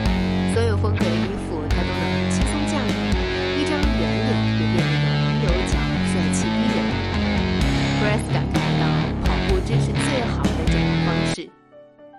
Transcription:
<<
  \new Staff \with { instrumentName = "Distorted electric guitar" } { \clef bass \time 4/4 \key cis \phrygian \tempo 4 = 64 <fis, fis>8 fis,8 <a, a>16 fis,8 <fis, fis>8. <gis, gis>8. <fis, fis>8. | <a, a>4 <d d'>8. <fis, fis>16 <d d'>16 <fis, fis>8 <a, a>8 <fis, fis>16 <gis, gis>16 <fis, fis>16 | <cis, cis>8 cis,16 cis,16 <dis, dis>8 cis,16 <fis, fis>16 cis,16 cis,16 <cis, cis>16 cis,8 <e, e>8. | }
  \new Staff \with { instrumentName = "Distorted electric guitar" } { \clef bass \time 4/4 \key cis \phrygian <fis, fis>8 fis,8 <a, a>16 fis,8 <fis, fis>8. <gis, gis>8. <fis, fis>8. | <a, a>4 <d d'>8. <fis, fis>16 <d d'>16 <fis, fis>8 <a, a>8 <fis, fis>16 <gis, gis>16 <fis, fis>16 | <cis, cis>8 cis,16 cis,16 <dis, dis>8 cis,16 <fis, fis>16 cis,16 cis,16 <cis, cis>16 cis,8 <e, e>8. | }
  \new Staff \with { instrumentName = "Picked electric bass" } { \clef bass \time 4/4 \key cis \phrygian fis,,8 fis,,8 a,,16 fis,,8 fis,,8. gis,,8. fis,,8. | a,,4 d,8. fis,,16 d,16 fis,,8 a,,8 fis,,16 gis,,16 fis,,16 | cis,,8 cis,,16 cis,,16 dis,,8 cis,,16 fis,,16 cis,,16 cis,,16 cis,,16 cis,,8 e,,8. | }
  \new DrumStaff \with { instrumentName = "Drums" } \drummode { \time 4/4 <hho bd>4 <hho sn>8. bd16 hho8 <bd sn>16 sn16 <hho sn>16 bd8. | <hho bd>4 <hho sn>8. bd16 <hho bd>8 sn8 sn16 tommh16 toml16 tomfh16 | <cymc bd>4 <hho sn>8. <bd sn>16 <hho bd>4 <hho sn>16 bd8. | }
>>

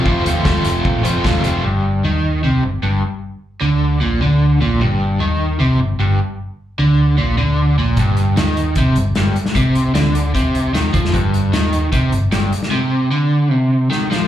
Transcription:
<<
  \new Staff \with { instrumentName = "Overdriven electric guitar" } { \clef bass \time 4/4 \key g \minor \tempo 4 = 152 <f, c f a c' f'>8 <f a c' f'>8 <f a c' f'>4. <f a c' f'>8 <f, c f a c' f'>8 <f a c' f'>8 | g,4 ees4 c8 g,8 g,8 r8 | r4 d4 bes,8 d4 bes,8 | g,4 ees4 c8 g,8 g,8 r8 |
r4 d4 bes,8 d4 bes,8 | g,4 ees4 c8 g,8 g,8 r8 | c4 d4 c4 ees8 f8 | g,4 ees4 c8 g,8 g,8 r8 |
c4 d4 c4 ees8 f8 | }
  \new Staff \with { instrumentName = "Fingered electric bass" } { \clef bass \time 4/4 \key g \minor f,,8 ees,8 ees,8 f,,8 bes,,8 f,,8 ees,8 f,,8 | g,,4 ees,4 c,8 g,,8 g,,8 r8 | r4 d,4 bes,,8 d,4 bes,,8 | g,,4 ees,4 c,8 g,,8 g,,8 r8 |
r4 d,4 bes,,8 d,4 bes,,8 | g,,4 ees,4 c,8 g,,8 g,,8 r8 | c,4 d,4 c,4 ees,8 f,8 | g,,4 ees,4 c,8 g,,8 g,,8 r8 |
r1 | }
  \new DrumStaff \with { instrumentName = "Drums" } \drummode { \time 4/4 bd8 <hh sn>8 <bd sn>8 hh8 bd8 hh8 <bd sn>8 hh8 | r4 r4 r4 r4 | r4 r4 r4 r4 | r4 r4 r4 r4 |
r4 r4 r4 r4 | <hh bd>8 hh8 <hh sn>8 hh8 <hh bd>8 hh8 <hh sn>8 hh16 sn16 | <hh bd>8 hh8 <hh sn>8 hh8 <hh bd>8 hh8 <hh sn>8 <hh bd>16 sn16 | <hh bd>8 hh8 <hh sn>8 hh8 <hh bd>8 hh8 <hh sn>8 hh16 sn16 |
r4 r4 r4 sn8 sn8 | }
>>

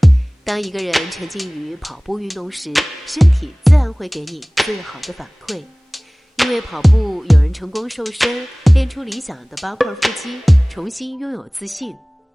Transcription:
\new DrumStaff \with { instrumentName = "Drums" } \drummode { \time 4/4 \tempo 4 = 66 \tuplet 3/2 { <hh bd>16 r16 r16 hh16 hh16 hh16 } <hc hh>8 hh8 hh8 hh8 <hc hh>8 <hh bd>8 | \tuplet 3/2 { <hh bd>16 r16 r16 hh16 hh16 hh16 } <hc hh>8 hh8 hh8 hh8 <hc hh>8 <hh bd>8 | \tuplet 3/2 { <hh bd>16 r16 r16 hh16 hh16 hh16 } <hc hh>8 <hh bd>8 hh8 hh16 ss16 <hc hh>8 <hh bd>8 | }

